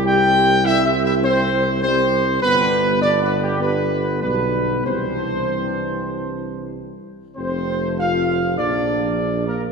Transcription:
<<
  \new Staff \with { instrumentName = "Trumpet section" } { \time 4/4 \key c \major \tempo 4 = 100 g''4 \tuplet 3/2 { e''8 e''8 e''8 } c''4 c''4 | b'4 \tuplet 3/2 { d''8 b'8 g'8 } b'4 b'4 | c''2. r4 | \key f \major c''4 f''4 d''4. bes'8 | }
  \new Staff \with { instrumentName = "French horn section" } { \time 4/4 \key c \major g'4 \tuplet 3/2 { e'8 e'8 e'8 } c'4 c'4 | b4 \tuplet 3/2 { d'8 b8 g8 } b4 b4 | c'2. r4 | \key f \major c'4 f'4 d'4. bes8 | }
  \new Staff \with { instrumentName = "Trombone section" } { \time 4/4 \key c \major << { c'4 c'4 c'4 c'4 | d'4 d'4 d'4 d'4 | d'2.~ d'8 r8 | \key f \major a2 bes2 | } \\ { g4 g4 g4 g4 | g4 g4 g4 g4 | e2.~ e8 r8 | f1 | } >> }
  \new Staff \with { instrumentName = "Tuba" } { \clef bass \time 4/4 \key c \major c,1 | g,,2. b,,4 | c,2.~ c,8 r8 | \key f \major f,,2 bes,,2 | }
>>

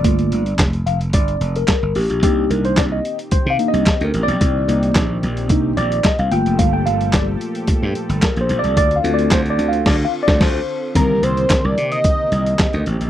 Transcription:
<<
  \new Staff \with { instrumentName = "Analog synth lead" } { \time 4/4 \key c \dorian \tempo 4 = 110 r1 | r1 | r1 | r1 |
r1 | bes'8 c''8. d''8 ees''4.~ ees''16 r8 | }
  \new Staff \with { instrumentName = "Tine electric piano" } { \time 4/4 \key c \dorian << { d''4 r8 f''8 d''8. bes'8. g'8 | g'8 bes'16 c''16 d''16 ees''8 r16 \tuplet 3/2 { c''8 f''8 ees''8~ ees''8 bes'8 d''8~ } | d''2~ d''16 r16 d''8 ees''16 f''16 g''8 | f''16 g''16 f''8 d''8 r4. \tuplet 3/2 { bes'8 c''8 d''8 } |
\tuplet 3/2 { d''8 f''8 d''8 c''8 d''8 f''8 d''8 f''8 d''8 } c''4 | <d ees c' bes'>1 | } \\ { <a bes f'>8 r2. r8 | <bes d' ees'>4. r4 <bes d' ees'>8 r4 | r8 <bes d' ees'>8 r4 <bes d' ees'>8 r4 <a bes f'>8~ | <a bes f'>2.~ <a bes f'>8 r8 |
r8 <a c' f'>8 r2. | r1 | } >> }
  \new Staff \with { instrumentName = "Analog synth pad" } { \time 4/4 \key c \dorian << { r1 | <ees c' g'>1~ | <ees c' g'>2.~ <ees c' g'>8 <f g'>8~ | <f g'>1 |
<d c' f'>1 | <c c' g'>1 | } \\ { r1 | bes,1~ | bes,2.~ bes,8 a'8~ | a'1~ |
a'1 | bes1 | } >> }
  \new Staff \with { instrumentName = "Slap bass" } { \clef bass \time 4/4 \key c \dorian g,,8 g,,8 f,,8 f,,8 g,,8 f,,8 r16 g,,16 a,,16 bes,,16 | c,8 c,8 c,8 r8. c16 r16 c,16 r16 d,16 a,,16 bes,,16 | c,8 c,8 bes,,8 bes,,8 c,8 bes,,8 r16 c,16 g,,16 f,,16 | g,,8 g,,8 g,,8 r8. g,16 r16 g,,16 r16 bes,,16 bes,,16 c,16 |
d,8 d,8 d,8 d,8 d,8 r16 d,16 d,8 r8 | c,8 c,8 r16 c,16 c8 r8 c,8 r16 d,16 a,,16 bes,,16 | }
  \new DrumStaff \with { instrumentName = "Drums" } \drummode { \time 4/4 <hh bd>16 hh16 hh16 hh16 <hc hh bd sn>16 hh16 hh16 hh16 <hh bd>16 hh16 hh16 hh16 <hc hh bd sn>8 hho16 hh16 | <hh bd>8 hh16 hh16 <hc hh bd sn>8 hh16 hh16 <hh bd>8 hh16 hh16 <hc hh bd sn>16 hh16 hh16 hh16 | <hh bd>8 hh16 hh16 <hc hh bd sn>8 hh16 hh16 <hh bd>8 hh16 hh16 <hc hh bd sn>16 hh16 hh16 hh16 | <hh bd>8 hh16 hh16 <hc hh bd sn>8 hh16 hh16 <hh bd>8 hh16 hh16 <hc hh bd sn>16 hh16 hh16 hh16 |
<hh bd>16 hh16 hh16 hh16 <hc hh bd sn>16 hh16 hh16 hh16 <cymc bd sn>8. <bd sn>16 <cymc bd sn>4 | <hh bd>8 hh16 hh16 <hc hh bd sn>8 hh16 hh16 <hh bd>8 hh16 hh16 <hc hh bd sn>16 hh16 hh16 hh16 | }
>>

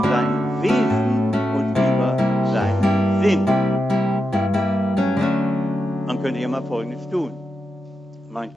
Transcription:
<<
  \new Staff \with { instrumentName = "Grand piano" } { \time 4/4 \key d \major \tempo 4 = 140 <b'' d''' e'''>4. r2 r8 | r1 | r1 | r1 |
r1 | }
  \new Staff \with { instrumentName = "Nylon-string guitar" } { \time 4/4 \key d \major << { <a cis' fis'>4. <a cis' fis'>4. <a cis' fis'>4 | <g bes e'>8 r8 <g bes e'>4. <g bes e'>4. | <g bes e'>8 r8 <g bes e'>8 r8 <g bes e'>8 <g bes e'>4 <fis a cis'>8~ | <fis a cis'>4 r2. |
r1 | } \\ { d2 a,2 | c2 g,2 | c2 g,2 | <d fis a cis'>1~ |
<d fis a cis'>1 | } >> }
>>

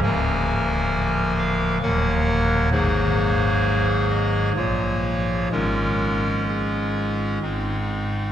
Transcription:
<<
  \new Staff \with { instrumentName = "Pipe organ" } { \time 3/4 \key des \major \tempo 4 = 65 aes''4. f''8 ges''4 | c''4. ees''8 des''4 | bes'4 aes'4 r4 | }
  \new Staff \with { instrumentName = "Pipe organ" } { \clef bass \time 3/4 \key des \major <d,, d, f bes bes'>2 <ees,, ees, ges bes bes'>4 | <aes,, aes, ges bes aes'>2 <bes,, bes, f bes f'>4 | <aes,, aes, aes des' f'>2 <aes,, aes, aes c' ees'>4 | }
>>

